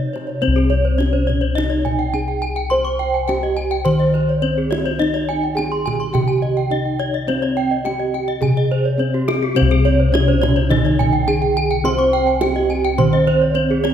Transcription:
Already playing: C3 D#4
0.00 C#5
0.13 C5, kendang slap, kendang high
0.27 C#5, kendang slap
0.41 C4 C5, kendang high
0.47 C2
0.56 G#4, kendang slap
0.70 C#5, kendang slap
0.85 C5
0.98 C#4 C#5, kendang slap, kendang high
1.13 C5
1.27 C#5, kendang slap, kendang low
1.41 C5
1.55 D#4 D#5, kendang slap, kendang high, kendang low
1.70 C#5, kendang slap
1.85 G#5, kendang slap, kendang low
1.99 G5
2.13 C#4 G#4 G#5
2.28 G5
2.42 G#5, kendang slap
2.56 G5
2.70 C5 C6, kendang high
2.85 C#6, kendang slap
2.99 G5, kendang slap
3.14 G#5
3.28 C#4 G4 G5, kendang slap, kendang high
3.43 D#5
3.57 G#5, kendang slap
3.71 G5
3.85 D#3 C5 C6, kendang slap, kendang low
3.99 D#5, kendang slap
4.14 C5, kendang slap
4.29 C#5
4.42 C4 C#4 C5
4.58 G#4
4.71 C#5, kendang slap, kendang high
4.86 C5
4.99 D#4 D#5, kendang high
5.14 C#5, kendang slap
5.29 G#5, kendang slap
5.44 G5
5.55 C#4 G#4 G#5, kendang slap, kendang high
5.72 C6
5.86 G#5, kendang slap, kendang high, kendang low
6.00 C6
6.13 C3 G4 G5, kendang slap, kendang high, kendang low
6.28 G#5, kendang slap
6.42 D#5
6.57 G5
6.70 C#4 D#4 D#5
6.85 G5
7.00 C#5, kendang slap
7.14 D#5
7.27 C4 C5, kendang high
7.42 C#5, kendang slap
7.57 G5, kendang slap
7.71 D#5
7.84 C#4 G4 G5, kendang slap, kendang high
8.00 D#5
8.14 G5, kendang slap
8.28 D#5, kendang slap
8.41 C3 G#4 G#5, kendang slap, kendang low
8.57 D#5, kendang slap
8.71 C5, kendang slap
8.85 C#5
8.98 C4 C#4 C5
9.14 G4, kendang slap
9.28 G#4, kendang slap, kendang high
9.43 G4
9.55 C3 C4 C5, kendang high
9.62 C2
9.71 G#4, kendang slap
9.85 C#5, kendang slap
9.99 C5
10.12 C#4 C#5, kendang slap, kendang high
10.28 C5
10.42 C#5, kendang slap, kendang high, kendang low
10.56 C5
10.69 D#3 D#4 D#5, kendang slap, kendang high, kendang low
10.85 C#5, kendang slap
10.99 G#5, kendang slap, kendang low
11.13 G5
11.28 C#4 G#4 G#5
11.42 G5
11.57 G#5, kendang slap
11.71 G5
11.84 C4 C5 C6, kendang high
11.99 C#6, kendang slap
12.13 G5, kendang slap
12.27 G#5
12.41 C#4 G4 G5, kendang slap, kendang high
12.56 D#5
12.70 G#5, kendang slap
12.85 G5
12.98 D#3 C4 C5 C6, kendang slap, kendang low
13.13 D#5, kendang slap
13.27 C5, kendang slap
13.42 C#5
13.54 C4 C#4 C5
13.70 G#4
13.84 C#5, kendang slap, kendang high

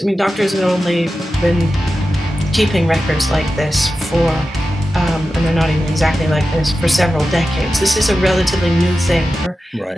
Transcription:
0.27 snare
0.40 snare
0.53 snare
0.67 snare
0.80 snare
1.07 snare
1.20 snare
1.34 G1 G2 D3, kick, ride
1.48 G1 G2 D3
1.60 G1 G2 D3, ride
1.74 F2 F3 C4, kick
1.87 G1 G2 D3, snare, ride
2.01 G1 G2 D3
2.14 G1 G2 D3, kick, ride
2.27 G1 G2 D3
2.40 G1 G2 D3, kick, ride
2.54 F1 F2 C3
2.67 G1 G2 D3, ride
2.94 C2 C3 G3 C4, snare, ride
3.21 ride
3.34 D2 D3 A3, kick, snare
3.48 G1 G2 D3, kick, ride
3.61 muted distorted electric guitar stroke, muted overdriven electric guitar stroke, muted picked electric bass stroke
3.75 G1 G2 D3, kick, ride
3.89 muted distorted electric guitar stroke, muted overdriven electric guitar stroke, muted picked electric bass stroke
4.01 muted overdriven electric guitar stroke, muted distorted electric guitar stroke, muted picked electric bass stroke, snare, ride
4.14 C2 C3 G3 C4, kick
4.28 ride
4.42 muted overdriven electric guitar stroke, muted distorted electric guitar stroke, muted picked electric bass stroke
4.54 G1 G2 D3, kick, ride
4.68 G1 G2 D3
4.82 ride
4.94 D2 D3 A3, kick
5.07 muted picked electric bass stroke, muted distorted electric guitar stroke, muted overdriven electric guitar stroke, snare, ride
5.34 C#2 C#3 G#3, kick, ride
5.48 G1 G2 D3
5.61 G1 G2 D3, kick, ride
5.75 G1 G2 D3
5.87 G1 G2 D3, ride
6.01 F2 F3 C4, kick, snare
6.14 G1 G2 D3, snare, ride
6.28 G1 G2 D3
6.41 G1 G2 D3, kick, ride
6.55 G1 G2 D3
6.67 G1 G2 D3, kick, ride
6.81 F1 F2 C3
6.93 G1 G2 D3, ride
7.20 C2 C3 G3 C4, snare, ride
7.47 ride
7.60 D2 D3 A3, kick
7.73 D2 D3 A3 D4, kick, ride
8.00 C2 C3 G3 C4, kick, ride
8.26 D2 D3 A3, snare, ride
8.40 A#1 A#2 F3, kick
8.53 F2 F3 C4 F4, ride
8.80 ride
9.07 C2 C3 G3 C4, kick, ride
9.34 D2 D3 A3 D4, snare, ride

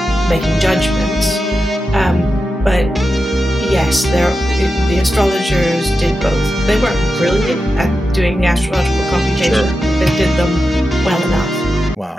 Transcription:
Already playing: C3 G3 F4
0.07 G#1 G#3 D#4 G4
0.43 G#1 D#4
0.79 G#1
1.15 G#1
1.51 G#1
1.88 G#1
2.06 D#2
2.24 G#1
2.60 G#1
2.96 C2 A#3 G4 A#4
3.32 C2
3.68 C2
4.04 C2 G4
4.41 C2
4.77 C2
4.95 C2
5.13 C2 G4
5.49 G1
5.85 G1 A#2 D3 G3 D4
6.21 G1 A#4
6.58 G1
6.94 G1
7.30 G1
7.66 G1
7.84 D2
8.02 A#1
8.38 A#1
8.74 C2 C3 D#3 G3 A#3 D#4 G4
9.11 C2
9.47 C2
9.83 C2 D#4
10.19 C2
10.55 C2
10.73 C2
10.91 C2 F4
11.28 G1
11.64 G#1 G#3

